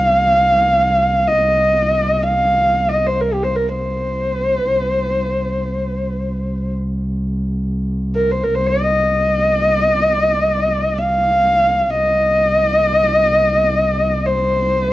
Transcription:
Already playing: double bass C2, horsehead fiddle F5
1.28 horsehead fiddle D#5
2.23 horsehead fiddle F5
2.89 horsehead fiddle D#5
3.07 horsehead fiddle C5
3.21 horsehead fiddle A#4
3.33 horsehead fiddle G4
3.44 horsehead fiddle C5
3.56 horsehead fiddle A#4
3.69 horsehead fiddle C5
4.67 double bass C2
8.15 horsehead fiddle A#4
8.31 horsehead fiddle C5
8.44 horsehead fiddle A#4
8.55 horsehead fiddle C5
8.67 horsehead fiddle D#5
10.99 horsehead fiddle F5
11.90 double bass C2, horsehead fiddle D#5
14.26 horsehead fiddle C5

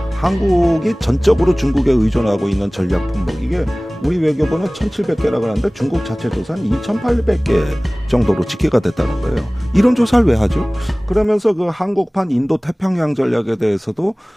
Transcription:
Already playing: sub bass A1
0.10 tonewheel organ A2 E3, clean electric guitar C#4 E4 A4 C#5, closed hi-hat
0.24 sub bass B1, kick, cross-stick, closed hi-hat, cowbell
0.49 tonewheel organ A2 E3, grand piano A4 C#5, closed hi-hat
0.62 tonewheel organ A3 C#4 E4, clean electric guitar C#4 E4 A4 C#5, grand piano E4 A4 C#5, kick, closed hi-hat
0.86 tonewheel organ A2 E3, clean electric guitar C#4 E4 A4 C#5, closed hi-hat
1.01 sub bass C#2, kick, closed hi-hat, cowbell
1.24 tonewheel organ C#3, closed hi-hat
1.37 sub bass A1, tonewheel organ G#3 C#4 E4, clean electric guitar C#4 E4 G#4 C#5, grand piano E4 G#4 C#5, kick, closed hi-hat
1.62 tonewheel organ C#3, clean electric guitar C#4 E4 G#4 C#5, closed hi-hat
1.77 sub bass G#1, kick, cross-stick, closed hi-hat
2.00 tonewheel organ C#3, closed hi-hat
2.14 tonewheel organ G#3 C#4 E4, clean electric guitar C#4 E4 G#4 C#5, grand piano E4 G#4 C#5, kick, closed hi-hat
2.38 tonewheel organ C#3, clean electric guitar C#4 E4 G#4 C#5, closed hi-hat
2.51 kick, closed hi-hat
2.76 tonewheel organ A2 E3, closed hi-hat, cowbell
2.90 sub bass A1, tonewheel organ A3 C#4 E4, clean electric guitar C#4 E4 A4 C#5, grand piano E4 A4 C#5, kick, closed hi-hat
3.14 tonewheel organ A2 E3, clean electric guitar C#4 E4 A4 C#5, closed hi-hat
3.28 sub bass B1, kick, cross-stick, closed hi-hat, cowbell
3.52 tonewheel organ A2 E3, grand piano A4 C#5, closed hi-hat
3.65 tonewheel organ A3 C#4 E4, clean electric guitar C#4 E4 A4 C#5, grand piano E4 A4 C#5, kick, closed hi-hat
3.90 tonewheel organ A2 E3, clean electric guitar C#4 E4 A4 C#5, closed hi-hat
4.04 kick, closed hi-hat, cowbell
4.28 tonewheel organ C#3, closed hi-hat
4.42 tonewheel organ G#3 C#4 E4, clean electric guitar C#4 E4 G#4 C#5, grand piano E4 G#4 C#5, kick, open hi-hat
4.66 tonewheel organ C#3, clean electric guitar C#4 E4 G#4 C#5, closed hi-hat, cowbell
4.80 kick, cross-stick, closed hi-hat
5.04 tonewheel organ C#3, closed hi-hat, cowbell
5.18 tonewheel organ G#3 C#4 E4, clean electric guitar C#4 E4 G#4 C#5, grand piano E4 G#4 C#5, kick, closed hi-hat
5.42 tonewheel organ C#3, clean electric guitar C#4 E4 G#4 C#5, closed hi-hat
5.56 kick, closed hi-hat
5.80 tonewheel organ A2 E3, closed hi-hat, cowbell
5.94 tonewheel organ A3 C#4 E4, clean electric guitar C#4 E4 A4 C#5, grand piano E4 A4 C#5, kick, closed hi-hat
6.18 tonewheel organ A2 E3, clean electric guitar C#4 E4 A4 C#5, closed hi-hat
6.31 kick, cross-stick, closed hi-hat, cowbell
6.56 tonewheel organ A2 E3, grand piano A4 C#5, closed hi-hat
6.70 tonewheel organ A3 C#4 E4, clean electric guitar C#4 E4 A4 C#5, grand piano E4 A4 C#5, kick, open hi-hat
6.94 tonewheel organ A2 E3, clean electric guitar C#4 E4 A4 C#5, closed hi-hat
7.08 sub bass C#2, kick, closed hi-hat, cowbell
7.32 tonewheel organ C#3, closed hi-hat
7.46 sub bass A1, tonewheel organ G#3 C#4 E4, clean electric guitar C#4 E4 G#4 C#5, grand piano E4 G#4 C#5, kick, closed hi-hat
7.70 tonewheel organ C#3, clean electric guitar C#4 E4 G#4 C#5, closed hi-hat
7.84 sub bass G#1, kick, cross-stick, closed hi-hat
8.08 tonewheel organ C#3, closed hi-hat
8.22 tonewheel organ G#3 C#4 E4, clean electric guitar C#4 E4 G#4 C#5, grand piano E4 G#4 C#5, kick, closed hi-hat
8.46 tonewheel organ C#3, clean electric guitar C#4 E4 G#4 C#5, closed hi-hat
8.59 kick, closed hi-hat
8.84 tonewheel organ A2 E3, closed hi-hat
8.97 sub bass A1, tonewheel organ A3 C#4 E4, clean electric guitar C#4 E4 A4 C#5, grand piano E4 A4 C#5, kick, cross-stick, open hi-hat
9.22 tonewheel organ A2 E3, clean electric guitar C#4 E4 A4 C#5, closed hi-hat
9.37 sub bass B1, kick, cross-stick, closed hi-hat
9.60 tonewheel organ A2 E3, closed hi-hat
9.74 tonewheel organ A3 C#4 E4, clean electric guitar C#4 E4 A4 C#5, grand piano E4 A4 C#5, kick, closed hi-hat
9.97 tonewheel organ A2 E3, clean electric guitar C#4 E4 A4 C#5, grand piano A4 C#5, closed hi-hat
10.12 sub bass C#2, kick, closed hi-hat
10.36 closed hi-hat
10.49 sub bass A1, clean electric guitar C#4 E4 G#4 C#5, grand piano E4 G#4 C#5, kick, closed hi-hat
10.74 clean electric guitar C#4 E4 G#4 C#5, closed hi-hat
10.88 sub bass G#1, kick, cross-stick, closed hi-hat
11.13 closed hi-hat

